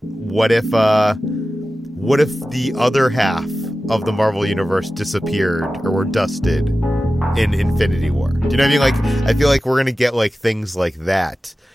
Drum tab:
HH |xxxxxxxx|xxxxxxxx|xxxxxxxx|
CP |--x---x-|--x---x-|--x---x-|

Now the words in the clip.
what if uh, what if the other half of the Marvel universe disappeared or were dusted? in Infinity War. Do you know what I mean? Like, I feel like we're gonna get like things like that.